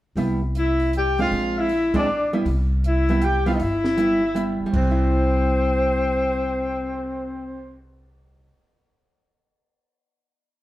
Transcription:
0.16 upright bass C2, hollow-body jazz guitar G3 B3 E4, open hi-hat
0.55 tenor saxophone E4, trumpet E5, closed hi-hat
0.80 open hi-hat
0.93 trumpet G5, closed hi-hat
0.97 tenor saxophone G4
1.18 hollow-body jazz guitar G#3 C4 D4, tenor saxophone F4, trumpet F5, open hi-hat
1.31 upright bass A#1, open hi-hat
1.58 tenor saxophone E4, trumpet E5
1.69 open hi-hat
1.94 hollow-body jazz guitar G#3 C4 D4, trumpet D5, kick, ride
1.98 tenor saxophone D4
2.33 hollow-body jazz guitar G3 B3 E4
2.45 upright bass C2, open hi-hat
2.84 tenor saxophone E4, trumpet E5, closed hi-hat
3.09 hollow-body jazz guitar G3 B3 E4, open hi-hat
3.22 tenor saxophone G4, trumpet G5, closed hi-hat
3.46 hollow-body jazz guitar G3 B3 E4, tenor saxophone F4, trumpet F5, open hi-hat
3.54 tenor saxophone D#4, trumpet D#5
3.59 upright bass G1, tenor saxophone E4, trumpet E5, open hi-hat
3.84 snare
3.97 hollow-body jazz guitar G3 B3 E4, closed hi-hat
4.35 hollow-body jazz guitar G3 B3 E4, closed hi-hat
4.60 muted upright bass stroke
4.66 hollow-body jazz guitar G3
4.72 upright bass C2, tenor saxophone C4, trumpet C5, kick, crash
4.91 hollow-body jazz guitar E4
4.98 cymbal swell

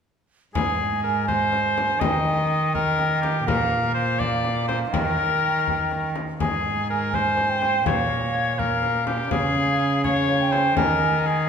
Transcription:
0.55 cello G#2, oboe G#4, recorder G#5, frame drum
1.03 oboe A#4
1.27 oboe C5, recorder G#5, frame drum
1.53 frame drum
1.78 frame drum
2.00 cello D#3, oboe D#5, recorder G5, frame drum
2.75 oboe A#4, recorder G5, frame drum
2.99 frame drum
3.22 oboe G4, frame drum
3.46 cello A#2, oboe A#4, recorder F5, frame drum
3.94 oboe C5
4.19 oboe D5, recorder F5, frame drum
4.45 frame drum
4.68 oboe C5, frame drum
4.92 cello D#3, oboe A#4, recorder G5, frame drum
5.68 frame drum
5.92 frame drum
6.16 frame drum
6.40 cello G#2, oboe G#4, recorder G#5, frame drum
6.90 oboe A#4
7.13 oboe C5, recorder G#5, frame drum
7.37 frame drum
7.49 recorder G5
7.62 frame drum
7.85 cello A#2, oboe C#5, recorder F5, frame drum
8.57 oboe A#4, recorder F5, frame drum
8.83 frame drum
9.07 oboe G4, frame drum
9.30 cello C#3, oboe G#4, recorder F5, frame drum
10.03 oboe C#5, recorder F5, frame drum
10.28 frame drum
10.40 recorder G5
10.52 oboe C5, frame drum
10.77 cello D#3, oboe A#4, recorder G#5, frame drum
11.26 oboe G#4

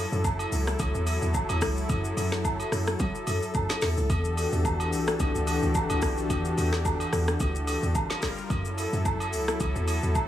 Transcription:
Already playing: analog synth pad F#3 E4 A4
0.12 log drum bass F#2, shaker
0.24 kick, low woodblock, shaker
0.39 high agogo, shaker
0.52 log drum bass C#2, open hi-hat, shaker
0.67 cross-stick, shaker
0.79 log drum bass C#2, kick, high agogo, shaker
0.95 log drum bass E2, shaker
1.07 open hi-hat, high agogo, shaker
1.22 log drum bass E2, shaker
1.34 kick, low woodblock, shaker
1.49 log drum bass E2, high agogo, shaker
1.61 log drum bass C#2, kick, cross-stick, open hi-hat, shaker
1.77 shaker
1.89 log drum bass F#2, kick, high agogo, shaker
2.04 shaker
2.17 log drum bass F#2, open hi-hat, high agogo, shaker
2.32 cross-stick, snare, shaker
2.45 kick, low woodblock, shaker
2.60 high agogo, shaker
2.72 log drum bass F#2, cross-stick, open hi-hat, shaker
2.87 cross-stick, shaker
2.99 log drum bass F#3, kick, high agogo, shaker
3.15 shaker
3.27 log drum bass F#2, open hi-hat, high agogo, shaker
3.42 shaker
3.54 log drum bass F#2, kick, low woodblock, shaker
3.69 snare, high agogo, shaker
3.82 log drum bass E2, cross-stick, snare, open hi-hat, shaker
3.97 log drum bass C#2, shaker
4.10 log drum bass E2, analog synth pad E3 D4 F#4 G4, kick, high agogo, shaker
4.25 shaker
4.37 open hi-hat, high agogo, shaker
4.52 log drum bass E2, shaker
4.65 kick, low woodblock, shaker
4.80 high agogo, shaker
4.92 log drum bass B1, open hi-hat, shaker
5.07 cross-stick, shaker
5.20 log drum bass B1, kick, high agogo, shaker
5.35 log drum bass D2, shaker
5.47 open hi-hat, high agogo, shaker
5.63 log drum bass D2, shaker
5.75 kick, low woodblock, shaker
5.90 log drum bass D2, high agogo, shaker
6.02 log drum bass B1, kick, cross-stick, open hi-hat, shaker
6.18 shaker
6.30 log drum bass E2, kick, high agogo, shaker
6.45 shaker
6.58 log drum bass E2, open hi-hat, high agogo, shaker
6.73 cross-stick, snare, shaker
6.85 kick, low woodblock, shaker
7.00 high agogo, shaker
7.13 log drum bass E2, cross-stick, open hi-hat, shaker
7.28 cross-stick, shaker
7.40 log drum bass D2, kick, high agogo, shaker
7.55 shaker
7.67 open hi-hat, high agogo, shaker
7.83 log drum bass E2, shaker
7.95 analog synth pad G3 F4 A#4, kick, low woodblock, shaker
8.10 snare, high agogo, shaker
8.22 kick, cross-stick, snare, open hi-hat, shaker
8.38 shaker
8.50 log drum bass F#2, analog synth pad F#3 E4 A4, kick, high agogo, shaker
8.65 shaker
8.78 open hi-hat, high agogo, shaker
8.93 log drum bass F#2, shaker
9.05 kick, low woodblock, shaker
9.20 high agogo, shaker
9.33 log drum bass C#2, open hi-hat, shaker
9.48 cross-stick, shaker
9.60 log drum bass C#2, kick, high agogo, shaker
9.75 log drum bass E2, shaker
9.88 open hi-hat, high agogo, shaker
10.03 log drum bass E2, shaker
10.15 kick, low woodblock, shaker

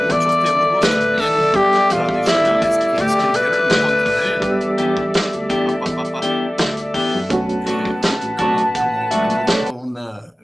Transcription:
Already playing: reed electric piano G3 B3 D4 F#4, horn section A4 D5 E5, tenor saxophone B4
0.10 double bass E2, tenor saxophone D5, kick, closed hi-hat
0.29 closed hi-hat
0.46 closed hi-hat
0.82 double bass D2, tenor saxophone B4, snare, closed hi-hat
1.00 closed hi-hat
1.18 tenor saxophone A4, kick, open hi-hat
1.37 double bass B1
1.53 reed electric piano G3 B3 D4 G4, tenor saxophone G4, kick, closed hi-hat
1.73 snare, closed hi-hat
1.90 double bass E2, tenor saxophone F4, closed hi-hat
2.09 kick
2.26 double bass E2, tenor saxophone E4, snare, closed hi-hat
2.45 double bass D2, closed hi-hat
2.62 tenor saxophone E4, kick, closed hi-hat
2.81 closed hi-hat
2.98 double bass D2, tenor saxophone G4, kick, closed hi-hat
3.18 snare
3.34 tenor saxophone B4, closed hi-hat
3.53 closed hi-hat
3.70 double bass D2, snare, closed hi-hat
3.88 closed hi-hat
4.06 kick, open hi-hat
4.25 double bass B1, closed hi-hat
4.40 reed electric piano G3 B3 D4 G4, kick, closed hi-hat
4.61 double bass E2, closed hi-hat
4.78 double bass E2, clean electric guitar E3 B3 D4 G4, closed hi-hat
4.97 kick
5.14 snare, closed hi-hat
5.33 double bass D2, closed hi-hat
5.49 clean electric guitar E3 B3 D4 G4, kick, closed hi-hat
5.69 closed hi-hat
5.86 double bass E2, kick, closed hi-hat
6.05 closed hi-hat
6.22 clean electric guitar E3 B3 D4 G4, closed hi-hat
6.58 double bass D2, snare, closed hi-hat
6.77 closed hi-hat
6.94 clean electric guitar E3 B3 D4 G4, kick, open hi-hat
7.13 double bass F#2
7.29 double bass B1, reed electric piano A3 C#4 D4 F#4, horn section B4 F#5 A5, kick, closed hi-hat
7.49 closed hi-hat
7.66 double bass B1, clean electric guitar F#3 A3 D4 F#4, closed hi-hat
7.85 kick
8.02 double bass B1, snare, closed hi-hat
8.21 double bass A1, closed hi-hat
8.39 clean electric guitar F#3 A3 D4 F#4, reed electric piano A5, kick, closed hi-hat
8.58 closed hi-hat
8.75 double bass A1, reed electric piano F#5, kick, closed hi-hat
9.11 double bass C#2, clean electric guitar F#3 A3 D4 F#4, reed electric piano E5, closed hi-hat
9.30 closed hi-hat
9.47 double bass B1, reed electric piano A3 D4 A4 C#5 D5, snare, closed hi-hat
9.66 closed hi-hat

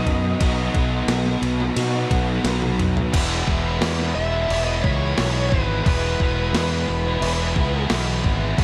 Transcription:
Already playing: overdriven electric guitar B2 F#3 B3 D#4 F#4, lead electric guitar D#5
0.06 fingered electric bass F#2, kick, ride
0.39 fingered electric bass B1, overdriven electric guitar B2 F#3 B3 D#4 F#4, kick, ride
0.74 fingered electric bass B1, overdriven electric guitar B3 D#4 F#4, kick, ride
1.07 fingered electric bass B1, overdriven electric guitar F#3 B3 D#4 F#4, snare, ride
1.26 snare
1.41 fingered electric bass B1, overdriven electric guitar B3 D#4 F#4, ride
1.60 snare
1.76 fingered electric bass B2, overdriven electric guitar B2 F#3 B3 D#4 F#4, ride
2.10 fingered electric bass B1, overdriven electric guitar B3 D#4 F#4, kick, ride
2.44 fingered electric bass B1, overdriven electric guitar F#3 B3 D#4 F#4, snare, ride
2.62 high tom
2.79 mid tom, ride
2.97 floor tom
3.12 fingered electric bass E1, overdriven electric guitar E2 B2 E3 G#3 B3 E4, kick, crash
3.47 fingered electric bass E1, overdriven electric guitar E3 G#3 B3 E4, kick
3.64 overdriven electric guitar E3 G#3 B3 E4
3.80 overdriven electric guitar E2 B2 E3 G#3 B3 E4, fingered electric bass E2, snare, crash
3.98 overdriven electric guitar E3 G#3 B3 E4, snare
4.15 fingered electric bass E1, lead electric guitar E5, muted overdriven electric guitar stroke
4.31 overdriven electric guitar E3 G#3 B3 E4
4.48 fingered electric bass E1, distorted electric guitar E3 G#3 B3 E4, crash
4.65 overdriven electric guitar E3 G#3 B3 E4, lead electric guitar D#5
4.82 fingered electric bass C#2, overdriven electric guitar E3 G#3 B3 E4, lead electric guitar C#5, kick
5.16 fingered electric bass B1, overdriven electric guitar E2 B2 E3 G#3 B3 E4, snare, crash
5.33 overdriven electric guitar E3 G#3 B3 E4
5.49 fingered electric bass G#1, overdriven electric guitar E3 G#3, lead electric guitar B4, kick
5.53 overdriven electric guitar B3 E4
5.83 fingered electric bass E1, overdriven electric guitar E2 B2 E3 G#3, lead electric guitar B4, kick, crash
5.87 overdriven electric guitar B3 E4
6.20 fingered electric bass E1, overdriven electric guitar E3 G#3 B3 E4, kick
6.36 overdriven electric guitar E3 G#3 B3 E4
6.53 fingered electric bass E2, overdriven electric guitar E2 B2 E3 G#3 B3 E4, snare, crash
6.70 overdriven electric guitar E3 G#3 B3 E4
6.88 fingered electric bass E1, muted overdriven electric guitar stroke
7.06 overdriven electric guitar E3 G#3 B3 E4
7.21 fingered electric bass E1, distorted electric guitar E3 G#3 B3 E4, crash
7.39 overdriven electric guitar E3 G#3 B3 E4
7.56 fingered electric bass C#2, overdriven electric guitar E3 G#3 B3 E4, kick
7.89 fingered electric bass B1, overdriven electric guitar E2 B2 E3 G#3 B3 E4, snare, crash
8.06 overdriven electric guitar E3 G#3 B3 E4
8.23 fingered electric bass G#1, overdriven electric guitar E3 G#3 B3 E4, kick
8.57 fingered electric bass F#1, overdriven electric guitar F#2 C#3 F#3 B3 C#4 F#4, kick, crash

